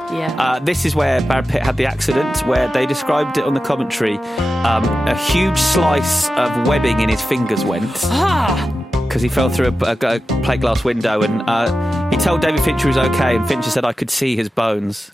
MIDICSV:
0, 0, Header, 1, 7, 480
1, 0, Start_track
1, 0, Tempo, 911023
1, 388, Time_signature, 4, 2, 24, 8
1, 7244, End_track
2, 0, Start_track
2, 0, Title_t, "Trombone"
2, 0, Program_c, 0, 57
2, 0, Note_on_c, 0, 65, 85
2, 151, Note_off_c, 0, 65, 0
2, 1113, Note_on_c, 0, 63, 112
2, 1350, Note_on_c, 0, 62, 102
2, 1358, Note_off_c, 0, 63, 0
2, 1591, Note_on_c, 0, 60, 101
2, 1599, Note_off_c, 0, 62, 0
2, 1831, Note_on_c, 0, 58, 77
2, 1839, Note_off_c, 0, 60, 0
2, 2070, Note_off_c, 0, 58, 0
2, 2077, Note_on_c, 0, 58, 81
2, 2321, Note_on_c, 0, 60, 104
2, 2329, Note_off_c, 0, 58, 0
2, 2555, Note_on_c, 0, 62, 94
2, 2563, Note_off_c, 0, 60, 0
2, 2799, Note_on_c, 0, 63, 116
2, 2807, Note_off_c, 0, 62, 0
2, 3273, Note_off_c, 0, 63, 0
2, 3279, Note_on_c, 0, 62, 115
2, 3519, Note_on_c, 0, 63, 114
2, 3526, Note_off_c, 0, 62, 0
2, 3759, Note_on_c, 0, 60, 87
2, 3767, Note_off_c, 0, 63, 0
2, 4129, Note_off_c, 0, 60, 0
2, 5920, Note_on_c, 0, 60, 77
2, 6155, Note_on_c, 0, 62, 92
2, 6163, Note_off_c, 0, 60, 0
2, 6397, Note_on_c, 0, 63, 87
2, 6405, Note_off_c, 0, 62, 0
2, 6637, Note_on_c, 0, 65, 99
2, 6645, Note_off_c, 0, 63, 0
2, 7117, Note_on_c, 0, 63, 97
2, 7125, Note_off_c, 0, 65, 0
2, 7244, Note_off_c, 0, 63, 0
2, 7244, End_track
3, 0, Start_track
3, 0, Title_t, "Clean electric guitar"
3, 0, Program_c, 1, 27
3, 145, Note_on_c, 1, 53, 79
3, 148, Note_on_c, 1, 58, 81
3, 150, Note_on_c, 1, 62, 85
3, 152, Note_on_c, 1, 65, 91
3, 254, Note_off_c, 1, 53, 0
3, 256, Note_off_c, 1, 58, 0
3, 257, Note_off_c, 1, 62, 0
3, 258, Note_off_c, 1, 65, 0
3, 624, Note_on_c, 1, 53, 76
3, 627, Note_on_c, 1, 56, 88
3, 629, Note_on_c, 1, 60, 84
3, 631, Note_on_c, 1, 65, 86
3, 734, Note_off_c, 1, 53, 0
3, 735, Note_off_c, 1, 56, 0
3, 736, Note_off_c, 1, 60, 0
3, 737, Note_off_c, 1, 65, 0
3, 1106, Note_on_c, 1, 53, 75
3, 1108, Note_on_c, 1, 56, 80
3, 1111, Note_on_c, 1, 60, 83
3, 1114, Note_on_c, 1, 65, 89
3, 1215, Note_off_c, 1, 53, 0
3, 1216, Note_off_c, 1, 56, 0
3, 1217, Note_off_c, 1, 60, 0
3, 1219, Note_off_c, 1, 65, 0
3, 2549, Note_on_c, 1, 53, 84
3, 2551, Note_on_c, 1, 56, 89
3, 2554, Note_on_c, 1, 60, 94
3, 2557, Note_on_c, 1, 65, 104
3, 2656, Note_off_c, 1, 53, 0
3, 2657, Note_off_c, 1, 56, 0
3, 2658, Note_off_c, 1, 60, 0
3, 2660, Note_off_c, 1, 65, 0
3, 3028, Note_on_c, 1, 53, 81
3, 3030, Note_on_c, 1, 56, 89
3, 3033, Note_on_c, 1, 60, 91
3, 3035, Note_on_c, 1, 65, 82
3, 3135, Note_off_c, 1, 53, 0
3, 3136, Note_off_c, 1, 56, 0
3, 3138, Note_off_c, 1, 60, 0
3, 3139, Note_off_c, 1, 65, 0
3, 3506, Note_on_c, 1, 55, 84
3, 3509, Note_on_c, 1, 60, 94
3, 3511, Note_on_c, 1, 63, 90
3, 3512, Note_on_c, 1, 67, 90
3, 3614, Note_off_c, 1, 55, 0
3, 3616, Note_off_c, 1, 60, 0
3, 3617, Note_off_c, 1, 63, 0
3, 3617, Note_off_c, 1, 67, 0
3, 3987, Note_on_c, 1, 55, 79
3, 3991, Note_on_c, 1, 60, 73
3, 3994, Note_on_c, 1, 63, 78
3, 3996, Note_on_c, 1, 67, 85
3, 4095, Note_off_c, 1, 55, 0
3, 4097, Note_off_c, 1, 60, 0
3, 4098, Note_off_c, 1, 63, 0
3, 4099, Note_off_c, 1, 67, 0
3, 4467, Note_on_c, 1, 56, 87
3, 4469, Note_on_c, 1, 60, 94
3, 4473, Note_on_c, 1, 65, 89
3, 4474, Note_on_c, 1, 68, 101
3, 4574, Note_off_c, 1, 56, 0
3, 4576, Note_off_c, 1, 60, 0
3, 4577, Note_off_c, 1, 65, 0
3, 4578, Note_off_c, 1, 68, 0
3, 4942, Note_on_c, 1, 56, 95
3, 4944, Note_on_c, 1, 60, 83
3, 4948, Note_on_c, 1, 65, 92
3, 4949, Note_on_c, 1, 68, 90
3, 5052, Note_off_c, 1, 56, 0
3, 5053, Note_off_c, 1, 60, 0
3, 5055, Note_off_c, 1, 65, 0
3, 5055, Note_off_c, 1, 68, 0
3, 5424, Note_on_c, 1, 55, 80
3, 5428, Note_on_c, 1, 60, 101
3, 5431, Note_on_c, 1, 63, 94
3, 5433, Note_on_c, 1, 67, 89
3, 5533, Note_off_c, 1, 55, 0
3, 5534, Note_off_c, 1, 60, 0
3, 5536, Note_off_c, 1, 63, 0
3, 5537, Note_off_c, 1, 67, 0
3, 5904, Note_on_c, 1, 55, 80
3, 5909, Note_on_c, 1, 60, 87
3, 5910, Note_on_c, 1, 63, 90
3, 5912, Note_on_c, 1, 67, 106
3, 6012, Note_off_c, 1, 55, 0
3, 6015, Note_off_c, 1, 60, 0
3, 6015, Note_off_c, 1, 63, 0
3, 6016, Note_off_c, 1, 67, 0
3, 6382, Note_on_c, 1, 56, 75
3, 6387, Note_on_c, 1, 60, 88
3, 6388, Note_on_c, 1, 65, 96
3, 6391, Note_on_c, 1, 68, 95
3, 6491, Note_off_c, 1, 56, 0
3, 6494, Note_off_c, 1, 60, 0
3, 6494, Note_off_c, 1, 65, 0
3, 6496, Note_off_c, 1, 68, 0
3, 6863, Note_on_c, 1, 56, 85
3, 6865, Note_on_c, 1, 60, 87
3, 6869, Note_on_c, 1, 65, 88
3, 6870, Note_on_c, 1, 68, 87
3, 6971, Note_off_c, 1, 56, 0
3, 6973, Note_off_c, 1, 60, 0
3, 6975, Note_off_c, 1, 65, 0
3, 6975, Note_off_c, 1, 68, 0
3, 7244, End_track
4, 0, Start_track
4, 0, Title_t, "Clav"
4, 0, Program_c, 2, 7
4, 2307, Note_on_c, 2, 53, 99
4, 2451, Note_off_c, 2, 53, 0
4, 2545, Note_on_c, 2, 50, 72
4, 2627, Note_off_c, 2, 50, 0
4, 2786, Note_on_c, 2, 48, 74
4, 2930, Note_off_c, 2, 48, 0
4, 3027, Note_on_c, 2, 53, 75
4, 3171, Note_off_c, 2, 53, 0
4, 3505, Note_on_c, 2, 48, 79
4, 3650, Note_off_c, 2, 48, 0
4, 4230, Note_on_c, 2, 53, 93
4, 4373, Note_off_c, 2, 53, 0
4, 4469, Note_on_c, 2, 50, 80
4, 4550, Note_off_c, 2, 50, 0
4, 4707, Note_on_c, 2, 48, 76
4, 4851, Note_off_c, 2, 48, 0
4, 4947, Note_on_c, 2, 53, 74
4, 5091, Note_off_c, 2, 53, 0
4, 5422, Note_on_c, 2, 48, 70
4, 5567, Note_off_c, 2, 48, 0
4, 6144, Note_on_c, 2, 53, 88
4, 6289, Note_off_c, 2, 53, 0
4, 6386, Note_on_c, 2, 50, 75
4, 6467, Note_off_c, 2, 50, 0
4, 6623, Note_on_c, 2, 48, 76
4, 6767, Note_off_c, 2, 48, 0
4, 6865, Note_on_c, 2, 53, 74
4, 7009, Note_off_c, 2, 53, 0
4, 7244, End_track
5, 0, Start_track
5, 0, Title_t, "Tonewheel organ"
5, 0, Program_c, 3, 16
5, 2445, Note_on_c, 3, 41, 65
5, 2446, Note_on_c, 3, 48, 62
5, 2489, Note_off_c, 3, 41, 0
5, 2490, Note_off_c, 3, 48, 0
5, 2546, Note_on_c, 3, 53, 73
5, 2549, Note_on_c, 3, 56, 65
5, 2550, Note_on_c, 3, 60, 85
5, 2606, Note_off_c, 3, 53, 0
5, 2607, Note_off_c, 3, 56, 0
5, 2608, Note_off_c, 3, 60, 0
5, 2685, Note_on_c, 3, 41, 61
5, 2685, Note_on_c, 3, 48, 55
5, 2729, Note_off_c, 3, 41, 0
5, 2730, Note_off_c, 3, 48, 0
5, 2923, Note_on_c, 3, 41, 57
5, 2924, Note_on_c, 3, 48, 59
5, 2968, Note_off_c, 3, 41, 0
5, 2969, Note_off_c, 3, 48, 0
5, 3027, Note_on_c, 3, 53, 72
5, 3028, Note_on_c, 3, 56, 66
5, 3030, Note_on_c, 3, 60, 82
5, 3086, Note_off_c, 3, 53, 0
5, 3087, Note_off_c, 3, 56, 0
5, 3088, Note_off_c, 3, 60, 0
5, 3162, Note_on_c, 3, 41, 66
5, 3162, Note_on_c, 3, 48, 66
5, 3208, Note_off_c, 3, 41, 0
5, 3208, Note_off_c, 3, 48, 0
5, 3405, Note_on_c, 3, 48, 59
5, 3450, Note_off_c, 3, 48, 0
5, 3506, Note_on_c, 3, 51, 84
5, 3507, Note_on_c, 3, 55, 77
5, 3509, Note_on_c, 3, 60, 94
5, 3566, Note_off_c, 3, 51, 0
5, 3566, Note_off_c, 3, 55, 0
5, 3567, Note_off_c, 3, 60, 0
5, 3644, Note_on_c, 3, 48, 60
5, 3689, Note_off_c, 3, 48, 0
5, 3885, Note_on_c, 3, 48, 63
5, 3929, Note_off_c, 3, 48, 0
5, 3987, Note_on_c, 3, 51, 81
5, 3988, Note_on_c, 3, 55, 63
5, 3989, Note_on_c, 3, 60, 83
5, 4046, Note_off_c, 3, 51, 0
5, 4047, Note_off_c, 3, 55, 0
5, 4047, Note_off_c, 3, 60, 0
5, 4126, Note_on_c, 3, 48, 61
5, 4170, Note_off_c, 3, 48, 0
5, 4363, Note_on_c, 3, 48, 66
5, 4364, Note_on_c, 3, 41, 59
5, 4408, Note_off_c, 3, 48, 0
5, 4409, Note_off_c, 3, 41, 0
5, 4468, Note_on_c, 3, 53, 70
5, 4469, Note_on_c, 3, 56, 66
5, 4471, Note_on_c, 3, 60, 75
5, 4526, Note_off_c, 3, 53, 0
5, 4527, Note_off_c, 3, 56, 0
5, 4528, Note_off_c, 3, 60, 0
5, 4607, Note_on_c, 3, 41, 55
5, 4607, Note_on_c, 3, 48, 65
5, 4650, Note_off_c, 3, 41, 0
5, 4650, Note_off_c, 3, 48, 0
5, 4844, Note_on_c, 3, 41, 54
5, 4844, Note_on_c, 3, 48, 57
5, 4888, Note_off_c, 3, 48, 0
5, 4889, Note_off_c, 3, 41, 0
5, 4944, Note_on_c, 3, 53, 76
5, 4946, Note_on_c, 3, 56, 77
5, 4946, Note_on_c, 3, 60, 89
5, 5004, Note_off_c, 3, 53, 0
5, 5005, Note_off_c, 3, 56, 0
5, 5005, Note_off_c, 3, 60, 0
5, 5082, Note_on_c, 3, 41, 65
5, 5082, Note_on_c, 3, 48, 65
5, 5127, Note_off_c, 3, 41, 0
5, 5128, Note_off_c, 3, 48, 0
5, 5322, Note_on_c, 3, 48, 56
5, 5367, Note_off_c, 3, 48, 0
5, 5425, Note_on_c, 3, 51, 76
5, 5426, Note_on_c, 3, 55, 79
5, 5428, Note_on_c, 3, 60, 91
5, 5485, Note_off_c, 3, 51, 0
5, 5485, Note_off_c, 3, 55, 0
5, 5486, Note_off_c, 3, 60, 0
5, 5561, Note_on_c, 3, 48, 65
5, 5607, Note_off_c, 3, 48, 0
5, 5802, Note_on_c, 3, 48, 53
5, 5847, Note_off_c, 3, 48, 0
5, 5903, Note_on_c, 3, 51, 76
5, 5903, Note_on_c, 3, 55, 70
5, 5906, Note_on_c, 3, 60, 94
5, 5963, Note_off_c, 3, 51, 0
5, 5964, Note_off_c, 3, 55, 0
5, 5965, Note_off_c, 3, 60, 0
5, 6039, Note_on_c, 3, 48, 71
5, 6086, Note_off_c, 3, 48, 0
5, 6283, Note_on_c, 3, 41, 61
5, 6283, Note_on_c, 3, 48, 64
5, 6327, Note_off_c, 3, 48, 0
5, 6328, Note_off_c, 3, 41, 0
5, 6384, Note_on_c, 3, 53, 76
5, 6385, Note_on_c, 3, 56, 65
5, 6387, Note_on_c, 3, 60, 76
5, 6444, Note_off_c, 3, 53, 0
5, 6444, Note_off_c, 3, 56, 0
5, 6445, Note_off_c, 3, 60, 0
5, 6520, Note_on_c, 3, 48, 56
5, 6521, Note_on_c, 3, 41, 58
5, 6566, Note_off_c, 3, 41, 0
5, 6566, Note_off_c, 3, 48, 0
5, 6760, Note_on_c, 3, 41, 59
5, 6760, Note_on_c, 3, 48, 60
5, 6806, Note_off_c, 3, 41, 0
5, 6806, Note_off_c, 3, 48, 0
5, 6865, Note_on_c, 3, 53, 72
5, 6866, Note_on_c, 3, 56, 72
5, 6868, Note_on_c, 3, 60, 85
5, 6924, Note_off_c, 3, 53, 0
5, 6925, Note_off_c, 3, 56, 0
5, 6925, Note_off_c, 3, 60, 0
5, 7001, Note_on_c, 3, 41, 67
5, 7002, Note_on_c, 3, 48, 66
5, 7046, Note_off_c, 3, 41, 0
5, 7047, Note_off_c, 3, 48, 0
5, 7244, End_track
6, 0, Start_track
6, 0, Title_t, "Fingered electric bass"
6, 0, Program_c, 4, 33
6, 391, Note_on_c, 4, 29, 96
6, 616, Note_off_c, 4, 29, 0
6, 636, Note_on_c, 4, 34, 90
6, 858, Note_off_c, 4, 34, 0
6, 871, Note_on_c, 4, 32, 83
6, 1096, Note_off_c, 4, 32, 0
6, 2314, Note_on_c, 4, 41, 105
6, 2537, Note_off_c, 4, 41, 0
6, 2556, Note_on_c, 4, 38, 94
6, 2680, Note_off_c, 4, 38, 0
6, 2793, Note_on_c, 4, 36, 104
6, 3016, Note_off_c, 4, 36, 0
6, 3037, Note_on_c, 4, 41, 78
6, 3258, Note_off_c, 4, 41, 0
6, 3517, Note_on_c, 4, 36, 90
6, 3739, Note_off_c, 4, 36, 0
6, 4236, Note_on_c, 4, 41, 108
6, 4458, Note_off_c, 4, 41, 0
6, 4476, Note_on_c, 4, 38, 90
6, 4599, Note_off_c, 4, 38, 0
6, 4712, Note_on_c, 4, 36, 100
6, 4935, Note_off_c, 4, 36, 0
6, 4955, Note_on_c, 4, 41, 84
6, 5177, Note_off_c, 4, 41, 0
6, 5436, Note_on_c, 4, 36, 84
6, 5657, Note_off_c, 4, 36, 0
6, 6152, Note_on_c, 4, 41, 116
6, 6375, Note_off_c, 4, 41, 0
6, 6394, Note_on_c, 4, 38, 88
6, 6518, Note_off_c, 4, 38, 0
6, 6629, Note_on_c, 4, 36, 100
6, 6854, Note_off_c, 4, 36, 0
6, 6870, Note_on_c, 4, 41, 90
6, 7094, Note_off_c, 4, 41, 0
6, 7244, End_track
7, 0, Start_track
7, 0, Title_t, "Drums"
7, 40, Note_on_c, 9, 42, 52
7, 93, Note_off_c, 9, 42, 0
7, 151, Note_on_c, 9, 42, 75
7, 204, Note_off_c, 9, 42, 0
7, 285, Note_on_c, 9, 42, 33
7, 337, Note_off_c, 9, 42, 0
7, 387, Note_on_c, 9, 42, 82
7, 440, Note_off_c, 9, 42, 0
7, 527, Note_on_c, 9, 42, 56
7, 579, Note_off_c, 9, 42, 0
7, 628, Note_on_c, 9, 42, 65
7, 680, Note_off_c, 9, 42, 0
7, 761, Note_on_c, 9, 42, 30
7, 814, Note_off_c, 9, 42, 0
7, 867, Note_on_c, 9, 36, 89
7, 867, Note_on_c, 9, 42, 88
7, 869, Note_on_c, 9, 37, 97
7, 919, Note_off_c, 9, 42, 0
7, 920, Note_off_c, 9, 36, 0
7, 922, Note_off_c, 9, 37, 0
7, 1001, Note_on_c, 9, 42, 51
7, 1054, Note_off_c, 9, 42, 0
7, 1108, Note_on_c, 9, 42, 61
7, 1161, Note_off_c, 9, 42, 0
7, 1240, Note_on_c, 9, 42, 32
7, 1242, Note_on_c, 9, 36, 62
7, 1292, Note_off_c, 9, 42, 0
7, 1295, Note_off_c, 9, 36, 0
7, 1346, Note_on_c, 9, 49, 74
7, 1347, Note_on_c, 9, 36, 104
7, 1398, Note_off_c, 9, 49, 0
7, 1399, Note_off_c, 9, 36, 0
7, 2308, Note_on_c, 9, 49, 106
7, 2361, Note_off_c, 9, 49, 0
7, 2446, Note_on_c, 9, 42, 54
7, 2498, Note_off_c, 9, 42, 0
7, 2550, Note_on_c, 9, 42, 74
7, 2603, Note_off_c, 9, 42, 0
7, 2787, Note_on_c, 9, 42, 90
7, 2788, Note_on_c, 9, 36, 105
7, 2790, Note_on_c, 9, 37, 100
7, 2840, Note_off_c, 9, 42, 0
7, 2841, Note_off_c, 9, 36, 0
7, 2842, Note_off_c, 9, 37, 0
7, 2922, Note_on_c, 9, 42, 55
7, 2975, Note_off_c, 9, 42, 0
7, 3029, Note_on_c, 9, 46, 47
7, 3082, Note_off_c, 9, 46, 0
7, 3162, Note_on_c, 9, 42, 34
7, 3214, Note_off_c, 9, 42, 0
7, 3270, Note_on_c, 9, 42, 91
7, 3322, Note_off_c, 9, 42, 0
7, 3403, Note_on_c, 9, 42, 51
7, 3456, Note_off_c, 9, 42, 0
7, 3505, Note_on_c, 9, 42, 80
7, 3558, Note_off_c, 9, 42, 0
7, 3748, Note_on_c, 9, 42, 86
7, 3749, Note_on_c, 9, 36, 89
7, 3752, Note_on_c, 9, 37, 127
7, 3800, Note_off_c, 9, 42, 0
7, 3802, Note_off_c, 9, 36, 0
7, 3804, Note_off_c, 9, 37, 0
7, 3881, Note_on_c, 9, 42, 53
7, 3934, Note_off_c, 9, 42, 0
7, 3989, Note_on_c, 9, 42, 83
7, 4041, Note_off_c, 9, 42, 0
7, 4123, Note_on_c, 9, 42, 31
7, 4176, Note_off_c, 9, 42, 0
7, 4227, Note_on_c, 9, 42, 97
7, 4279, Note_off_c, 9, 42, 0
7, 4366, Note_on_c, 9, 42, 61
7, 4419, Note_off_c, 9, 42, 0
7, 4470, Note_on_c, 9, 42, 78
7, 4522, Note_off_c, 9, 42, 0
7, 4706, Note_on_c, 9, 42, 92
7, 4708, Note_on_c, 9, 36, 104
7, 4709, Note_on_c, 9, 37, 99
7, 4759, Note_off_c, 9, 42, 0
7, 4761, Note_off_c, 9, 36, 0
7, 4761, Note_off_c, 9, 37, 0
7, 4842, Note_on_c, 9, 42, 57
7, 4894, Note_off_c, 9, 42, 0
7, 4947, Note_on_c, 9, 42, 62
7, 5000, Note_off_c, 9, 42, 0
7, 5080, Note_on_c, 9, 42, 37
7, 5082, Note_on_c, 9, 36, 68
7, 5133, Note_off_c, 9, 42, 0
7, 5135, Note_off_c, 9, 36, 0
7, 5185, Note_on_c, 9, 42, 84
7, 5238, Note_off_c, 9, 42, 0
7, 5321, Note_on_c, 9, 42, 50
7, 5374, Note_off_c, 9, 42, 0
7, 5421, Note_on_c, 9, 42, 84
7, 5474, Note_off_c, 9, 42, 0
7, 5665, Note_on_c, 9, 42, 93
7, 5667, Note_on_c, 9, 36, 110
7, 5669, Note_on_c, 9, 37, 123
7, 5718, Note_off_c, 9, 42, 0
7, 5719, Note_off_c, 9, 36, 0
7, 5722, Note_off_c, 9, 37, 0
7, 5799, Note_on_c, 9, 42, 52
7, 5852, Note_off_c, 9, 42, 0
7, 5909, Note_on_c, 9, 42, 81
7, 5910, Note_on_c, 9, 37, 61
7, 5962, Note_off_c, 9, 37, 0
7, 5962, Note_off_c, 9, 42, 0
7, 6145, Note_on_c, 9, 42, 86
7, 6198, Note_off_c, 9, 42, 0
7, 6283, Note_on_c, 9, 42, 59
7, 6335, Note_off_c, 9, 42, 0
7, 6388, Note_on_c, 9, 42, 71
7, 6441, Note_off_c, 9, 42, 0
7, 6625, Note_on_c, 9, 42, 98
7, 6626, Note_on_c, 9, 36, 103
7, 6627, Note_on_c, 9, 37, 105
7, 6678, Note_off_c, 9, 42, 0
7, 6679, Note_off_c, 9, 36, 0
7, 6680, Note_off_c, 9, 37, 0
7, 6759, Note_on_c, 9, 42, 52
7, 6812, Note_off_c, 9, 42, 0
7, 6868, Note_on_c, 9, 42, 62
7, 6920, Note_off_c, 9, 42, 0
7, 7107, Note_on_c, 9, 42, 97
7, 7160, Note_off_c, 9, 42, 0
7, 7244, End_track
0, 0, End_of_file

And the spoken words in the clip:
Yeah. Uh, this is where Brad Pitt had the accident, where they described it on the commentary. Um, a huge slice of webbing in his fingers went Ah! Because he fell through a, a- a plate glass window, and uh, he told David Fincher he was okay, and Fincher said I could see his bones.